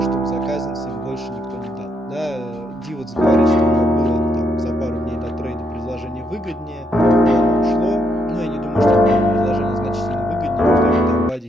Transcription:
0.00 3.18 C2 soft
0.00 3.20 G3 soft
0.00 3.21 D4 soft
0.00 3.22 E4 soft
0.00 3.24 B4 soft
3.16 6.95 D#2 soft
3.16 6.97 F#3 soft
3.21 6.96 D#4 soft
3.21 6.99 F4 soft
3.26 7.01 C#5 soft
6.92 8.78 A#1 soft
6.92 8.79 G#3 soft
6.98 8.81 D#4 soft
6.98 8.82 F4 soft
7.03 8.83 C5 soft
8.75 10.61 G1 soft
8.75 10.60 A3 soft
8.81 10.63 D4 soft
8.81 10.65 F4 soft
8.86 10.67 C5 soft
10.59 11.29 E2 medium
10.59 11.29 A3 soft
10.64 11.29 D4 soft
10.64 11.29 F#4 soft
10.69 11.29 B4 soft

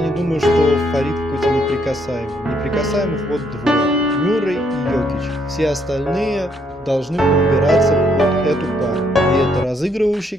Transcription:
0.00 0.47 F#1 medium
0.00 0.46 D4 medium
0.00 0.47 E4 medium
0.00 0.44 F#4 loud
0.00 0.41 A4 medium
0.00 0.41 C#5 medium
0.00 0.41 F#5 medium
0.43 1.40 E2 medium
0.43 1.41 G#4 loud
1.43 1.92 G#4 loud
1.43 2.42 C#5 medium
1.43 2.42 G#5 medium
2.45 3.64 D2 medium
2.73 3.67 G#3 medium
3.66 4.57 D4 loud
3.66 4.83 F#4 medium
3.66 4.83 C#5 soft
3.66 4.84 A5 medium
4.55 4.86 B3 medium
4.86 6.01 C#2 medium
4.86 6.62 C#4 medium
6.06 7.14 G#4 soft
6.06 7.14 C#5 soft
6.06 7.14 F5 medium
7.18 8.16 F#1 medium
7.18 8.16 F#2 medium
7.18 7.44 C#4 medium
7.18 7.69 A4 loud
7.46 7.85 C#4 medium
7.69 8.09 A3 medium
7.69 8.16 G#4 medium
7.69 8.19 E5 loud
7.96 8.20 F#3 medium
8.20 9.14 F#2 medium
8.20 9.13 F#4 medium
8.20 9.17 D5 medium
8.44 8.83 B3 medium
8.69 9.07 A3 medium
8.92 9.16 F#3 medium
9.16 9.65 F#1 medium
9.16 9.65 F#2 medium
9.16 9.65 F#4 medium
9.16 9.65 C#5 loud
9.41 9.65 C#4 medium

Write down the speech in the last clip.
не думаю, что Фарид какой-то неприкасаемый. Неприкасаемых вот двое. Мюррей и Йокич. Все остальные должны подбираться под эту пару. И это разыгрывающий,